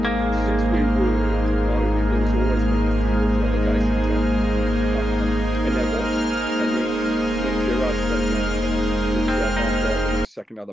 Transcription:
0, 0, Header, 1, 6, 480
1, 0, Start_track
1, 0, Key_signature, -4, "major"
1, 0, Tempo, 500000
1, 9839, End_track
2, 0, Start_track
2, 0, Title_t, "Synth texture"
2, 0, Program_c, 0, 99
2, 0, Note_on_c, 0, 89, 77
2, 9839, Note_off_c, 0, 89, 0
2, 9839, End_track
3, 0, Start_track
3, 0, Title_t, "Analog synth pad"
3, 0, Program_c, 1, 89
3, 0, Note_on_c, 1, 56, 63
3, 0, Note_on_c, 1, 58, 85
3, 0, Note_on_c, 1, 63, 72
3, 0, Note_on_c, 1, 68, 86
3, 0, Note_on_c, 1, 72, 73
3, 9839, Note_off_c, 1, 56, 0
3, 9839, Note_off_c, 1, 58, 0
3, 9839, Note_off_c, 1, 63, 0
3, 9839, Note_off_c, 1, 68, 0
3, 9839, Note_off_c, 1, 72, 0
3, 9839, End_track
4, 0, Start_track
4, 0, Title_t, "Clean electric guitar"
4, 0, Program_c, 2, 27
4, 44, Note_on_c, 2, 58, 55
4, 3542, Note_off_c, 2, 58, 0
4, 8910, Note_on_c, 2, 60, 47
4, 9183, Note_on_c, 2, 63, 45
4, 9839, Note_off_c, 2, 60, 0
4, 9839, Note_off_c, 2, 63, 0
4, 9839, End_track
5, 0, Start_track
5, 0, Title_t, "Synth drone"
5, 0, Program_c, 3, 95
5, 0, Note_on_c, 3, 56, 83
5, 0, Note_on_c, 3, 63, 79
5, 9839, Note_off_c, 3, 56, 0
5, 9839, Note_off_c, 3, 63, 0
5, 9839, End_track
6, 0, Start_track
6, 0, Title_t, "Sub bass"
6, 0, Program_c, 4, 38
6, 0, Note_on_c, 4, 32, 83
6, 6199, Note_off_c, 4, 32, 0
6, 6244, Note_on_c, 4, 29, 83
6, 9839, Note_off_c, 4, 29, 0
6, 9839, End_track
0, 0, End_of_file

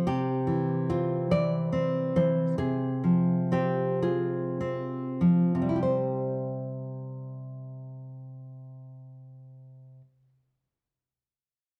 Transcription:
0, 0, Header, 1, 2, 480
1, 0, Start_track
1, 0, Key_signature, 0, "major"
1, 0, Tempo, 833333
1, 41, Time_signature, 6, 3, 24, 8
1, 1485, Tempo, 927357
1, 1965, Tempo, 1081081
1, 2445, Tempo, 1221996
1, 2925, Tempo, 1176471
1, 5367, End_track
2, 0, Start_track
2, 0, Title_t, "Nylon-string guitar"
2, 0, Program_c, 0, 24
2, 39, Note_on_c, 0, 67, 64
2, 42, Note_on_c, 0, 48, 46
2, 271, Note_on_c, 0, 52, 35
2, 492, Note_off_c, 0, 67, 0
2, 516, Note_on_c, 0, 60, 44
2, 517, Note_on_c, 0, 65, 61
2, 748, Note_off_c, 0, 65, 0
2, 750, Note_off_c, 0, 52, 0
2, 756, Note_on_c, 0, 52, 41
2, 757, Note_on_c, 0, 74, 73
2, 987, Note_off_c, 0, 60, 0
2, 994, Note_on_c, 0, 60, 43
2, 1216, Note_off_c, 0, 74, 0
2, 1238, Note_off_c, 0, 52, 0
2, 1244, Note_on_c, 0, 52, 42
2, 1246, Note_on_c, 0, 72, 66
2, 1461, Note_off_c, 0, 48, 0
2, 1478, Note_off_c, 0, 72, 0
2, 1484, Note_off_c, 0, 52, 0
2, 1484, Note_off_c, 0, 60, 0
2, 1486, Note_on_c, 0, 48, 46
2, 1487, Note_on_c, 0, 68, 61
2, 1723, Note_on_c, 0, 53, 38
2, 1946, Note_off_c, 0, 68, 0
2, 1971, Note_on_c, 0, 60, 42
2, 1974, Note_on_c, 0, 67, 61
2, 2189, Note_off_c, 0, 67, 0
2, 2196, Note_on_c, 0, 68, 55
2, 2198, Note_on_c, 0, 65, 38
2, 2446, Note_off_c, 0, 53, 0
2, 2448, Note_off_c, 0, 60, 0
2, 2452, Note_on_c, 0, 60, 36
2, 2689, Note_on_c, 0, 53, 35
2, 2818, Note_off_c, 0, 48, 0
2, 2822, Note_on_c, 0, 48, 42
2, 2848, Note_off_c, 0, 65, 0
2, 2849, Note_on_c, 0, 55, 34
2, 2878, Note_on_c, 0, 64, 32
2, 2904, Note_off_c, 0, 68, 0
2, 2905, Note_on_c, 0, 67, 34
2, 2927, Note_off_c, 0, 53, 0
2, 2928, Note_off_c, 0, 60, 0
2, 2930, Note_off_c, 0, 64, 0
2, 2932, Note_on_c, 0, 72, 38
2, 4639, Note_off_c, 0, 48, 0
2, 4666, Note_off_c, 0, 55, 0
2, 4725, Note_off_c, 0, 67, 0
2, 4752, Note_off_c, 0, 72, 0
2, 5367, End_track
0, 0, End_of_file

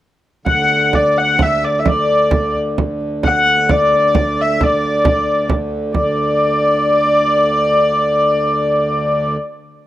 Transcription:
0, 0, Header, 1, 4, 480
1, 0, Start_track
1, 0, Key_signature, 2, "major"
1, 0, Tempo, 462606
1, 485, Time_signature, 6, 3, 24, 8
1, 3362, Tempo, 453172
1, 5762, Tempo, 440529
1, 8162, Tempo, 428878
1, 10580, End_track
2, 0, Start_track
2, 0, Title_t, "Hurdy-gurdy"
2, 0, Program_c, 0, 110
2, 482, Note_on_c, 0, 78, 90
2, 985, Note_off_c, 0, 78, 0
2, 985, Note_on_c, 0, 74, 79
2, 1224, Note_off_c, 0, 74, 0
2, 1224, Note_on_c, 0, 78, 87
2, 1479, Note_off_c, 0, 78, 0
2, 1479, Note_on_c, 0, 76, 83
2, 1707, Note_off_c, 0, 76, 0
2, 1707, Note_on_c, 0, 74, 69
2, 1861, Note_on_c, 0, 76, 48
2, 1866, Note_off_c, 0, 74, 0
2, 1948, Note_off_c, 0, 76, 0
2, 1948, Note_on_c, 0, 74, 78
2, 2657, Note_off_c, 0, 74, 0
2, 3367, Note_on_c, 0, 78, 104
2, 3857, Note_off_c, 0, 78, 0
2, 3857, Note_on_c, 0, 74, 85
2, 4108, Note_off_c, 0, 74, 0
2, 4108, Note_on_c, 0, 74, 88
2, 4603, Note_off_c, 0, 74, 0
2, 4603, Note_on_c, 0, 76, 80
2, 4837, Note_off_c, 0, 76, 0
2, 4837, Note_on_c, 0, 74, 78
2, 5734, Note_off_c, 0, 74, 0
2, 6246, Note_on_c, 0, 74, 87
2, 9976, Note_off_c, 0, 74, 0
2, 10580, End_track
3, 0, Start_track
3, 0, Title_t, "Harmonium"
3, 0, Program_c, 1, 20
3, 472, Note_on_c, 1, 38, 59
3, 6222, Note_off_c, 1, 38, 0
3, 6238, Note_on_c, 1, 38, 58
3, 10020, Note_off_c, 1, 38, 0
3, 10580, End_track
4, 0, Start_track
4, 0, Title_t, "Frame drum"
4, 480, Note_on_c, 9, 64, 66
4, 584, Note_off_c, 9, 64, 0
4, 966, Note_on_c, 9, 64, 75
4, 1070, Note_off_c, 9, 64, 0
4, 1205, Note_on_c, 9, 64, 23
4, 1309, Note_off_c, 9, 64, 0
4, 1442, Note_on_c, 9, 64, 83
4, 1546, Note_off_c, 9, 64, 0
4, 1683, Note_on_c, 9, 64, 25
4, 1787, Note_off_c, 9, 64, 0
4, 1925, Note_on_c, 9, 64, 78
4, 2029, Note_off_c, 9, 64, 0
4, 2398, Note_on_c, 9, 64, 84
4, 2501, Note_off_c, 9, 64, 0
4, 2643, Note_on_c, 9, 64, 24
4, 2746, Note_off_c, 9, 64, 0
4, 2885, Note_on_c, 9, 64, 78
4, 2989, Note_off_c, 9, 64, 0
4, 3119, Note_on_c, 9, 64, 24
4, 3222, Note_off_c, 9, 64, 0
4, 3355, Note_on_c, 9, 64, 73
4, 3461, Note_off_c, 9, 64, 0
4, 3841, Note_on_c, 9, 64, 79
4, 3947, Note_off_c, 9, 64, 0
4, 4088, Note_on_c, 9, 64, 25
4, 4194, Note_off_c, 9, 64, 0
4, 4323, Note_on_c, 9, 64, 87
4, 4429, Note_off_c, 9, 64, 0
4, 4565, Note_on_c, 9, 64, 26
4, 4671, Note_off_c, 9, 64, 0
4, 4810, Note_on_c, 9, 64, 78
4, 4916, Note_off_c, 9, 64, 0
4, 5053, Note_on_c, 9, 64, 25
4, 5159, Note_off_c, 9, 64, 0
4, 5279, Note_on_c, 9, 64, 87
4, 5385, Note_off_c, 9, 64, 0
4, 5517, Note_on_c, 9, 64, 26
4, 5623, Note_off_c, 9, 64, 0
4, 5750, Note_on_c, 9, 64, 83
4, 5859, Note_off_c, 9, 64, 0
4, 6239, Note_on_c, 9, 64, 71
4, 6348, Note_off_c, 9, 64, 0
4, 10580, End_track
0, 0, End_of_file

